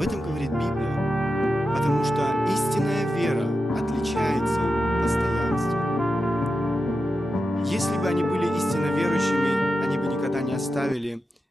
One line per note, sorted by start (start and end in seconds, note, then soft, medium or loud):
0.06 3.66 D#2 soft
0.06 3.66 D3 medium
0.06 10.92 A#3 medium
0.06 10.92 D4 medium
0.06 7.29 G4 medium
0.52 1.41 A#2 soft
0.52 0.73 F4 medium
0.76 1.69 G4 medium
0.97 2.75 G3 soft
1.43 2.31 A#2 soft
1.67 1.91 A#4 medium
1.87 2.77 D3 soft
1.87 2.79 A4 medium
2.33 3.22 A#2 soft
2.78 3.67 D3 soft
2.78 3.44 G4 medium
3.24 3.68 A#2 soft
3.69 7.29 D2 medium
3.69 7.29 D2 soft
3.69 7.29 F3 medium
4.15 5.04 A#2 soft
4.15 4.41 A4 medium
4.39 5.54 A#4 medium
4.60 6.38 F3 soft
5.05 5.95 A#2 soft
5.51 6.40 D3 soft
5.51 5.97 G4 medium
5.97 6.86 A#2 soft
5.97 6.19 F4 medium
6.22 6.85 F4 soft
6.42 7.30 D3 soft
6.88 7.32 A#2 soft
7.32 10.92 G2 soft
7.32 10.92 G3 medium
7.32 9.13 A5 medium
7.78 8.68 D3 soft
7.78 8.05 G4 medium
8.03 8.73 A4 medium
8.24 10.02 A#3 soft
8.70 9.60 D3 soft
8.70 10.53 A#4 medium
9.14 10.05 G3 soft
9.14 10.92 G4 medium
9.61 10.50 D3 soft
10.06 10.92 G3 soft
10.52 10.92 D3 soft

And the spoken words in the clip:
этом говорит Библия, потому что истинная вера отличается постоянством. Если бы они были истинно верующими, они бы никогда не оставили